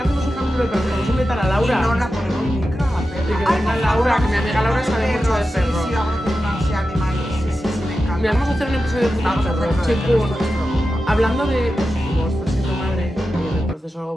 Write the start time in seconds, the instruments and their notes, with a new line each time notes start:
Already playing: harmonium D2 D3, string machine E3 C4 G4
0.05 fingered electric bass D1, lead electric guitar E5, kick, open hi-hat
0.22 muted distorted electric guitar stroke
0.39 fingered electric bass D1, distorted electric guitar C3 G3 C4
0.74 fingered electric bass D1, muted distorted electric guitar stroke, snare, open hi-hat
0.90 distorted electric guitar C3 G3 C4
1.08 fingered electric bass D1, kick
1.42 fingered electric bass C2, muted distorted electric guitar stroke, kick, open hi-hat
1.60 distorted electric guitar C3 G3 C4
1.78 fingered electric bass D1
1.95 muted distorted electric guitar stroke
2.12 fingered electric bass F#1, snare
2.29 distorted electric guitar C3 G3 C4, snare
2.45 fingered electric bass D1, mid tom
2.62 floor tom
2.79 fingered electric bass D1, harmonium D2 D3, string machine E3 D4 F#4, lead electric guitar F#5, kick, open hi-hat
2.99 muted distorted electric guitar stroke
3.16 fingered electric bass D1, distorted electric guitar D2 A2 D3
3.33 lead electric guitar A5
3.49 fingered electric bass D1, muted distorted electric guitar stroke, snare, open hi-hat
3.68 distorted electric guitar D2 A2 D3
3.84 fingered electric bass D1, kick
3.99 lead electric guitar G5
4.17 fingered electric bass D1, lead electric guitar A5, muted distorted electric guitar stroke, kick, open hi-hat
4.37 distorted electric guitar D2 A2 D3
4.53 fingered electric bass C2
4.71 muted distorted electric guitar stroke
4.85 fingered electric bass D1, lead electric guitar F#5, snare, open hi-hat
5.05 distorted electric guitar D2 A2 D3
5.22 fingered electric bass D1, kick
5.36 lead electric guitar F#5
5.54 fingered electric bass D1, lead electric guitar E5, kick, open hi-hat
5.75 muted distorted electric guitar stroke
5.90 fingered electric bass D1, distorted electric guitar D2 A2 D3
6.25 fingered electric bass D1, muted distorted electric guitar stroke, snare, open hi-hat
6.43 distorted electric guitar D2 A2 D3
6.61 fingered electric bass D1, kick
6.95 fingered electric bass C2, muted distorted electric guitar stroke, kick, open hi-hat
7.12 distorted electric guitar D2 A2 D3
7.30 fingered electric bass D1
7.48 muted distorted electric guitar stroke
7.64 fingered electric bass F#1, snare, open hi-hat
7.81 distorted electric guitar D2 A2 D3
7.98 fingered electric bass D1, kick
8.32 fingered electric bass D1, string machine C4 G4, lead electric guitar G5, kick, open hi-hat
8.50 muted distorted electric guitar stroke
8.67 fingered electric bass D1, distorted electric guitar C3 G3 C4, lead electric guitar G5
8.98 lead electric guitar F#5, muted distorted electric guitar stroke, snare, open hi-hat
9.02 fingered electric bass D1
9.19 distorted electric guitar C3 G3 C4
9.32 lead electric guitar E5
9.36 fingered electric bass D1, kick
9.67 lead electric guitar D5, muted distorted electric guitar stroke, kick, open hi-hat
9.71 fingered electric bass D1
9.87 distorted electric guitar C3 G3 C4
10.06 fingered electric bass C2
10.22 muted distorted electric guitar stroke
10.36 lead electric guitar C5, open hi-hat
10.40 fingered electric bass D1, snare
10.56 distorted electric guitar C3 G3 C4
10.70 fingered electric bass D1, lead electric guitar C5, kick
10.75 snare
11.09 fingered electric bass D1, kick, open hi-hat
11.26 muted distorted electric guitar stroke
11.43 fingered electric bass D1, distorted electric guitar C3 G3 C4
11.59 lead electric guitar B4
11.77 fingered electric bass D1, muted distorted electric guitar stroke, snare, open hi-hat
11.95 distorted electric guitar C3 G3 C4
12.12 fingered electric bass D1, kick
12.46 fingered electric bass C2, muted distorted electric guitar stroke, kick, open hi-hat
12.64 distorted electric guitar C3 G3 C4
12.81 fingered electric bass D1
12.99 muted distorted electric guitar stroke
13.16 fingered electric bass F#1, snare
13.34 distorted electric guitar C3 G3 C4, high tom
13.51 fingered electric bass D1, mid tom
13.69 floor tom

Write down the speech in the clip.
hacemos un capítulo de perros. Podemos invitar a Y Laura. no la ponemos micro a la perra. Y que Ay, venga Laura, favor, que mi amiga Laura sabe mucho de Sí, perros. sí, vamos a hacer un ansia animal. Eh, Sí, sí, sí, me encanta. Mira, vamos a hacer un episodio de putos Vamos a perros. de. Esto, esto lo cortamos. Hablando de, pues como estás siendo madre y en el proceso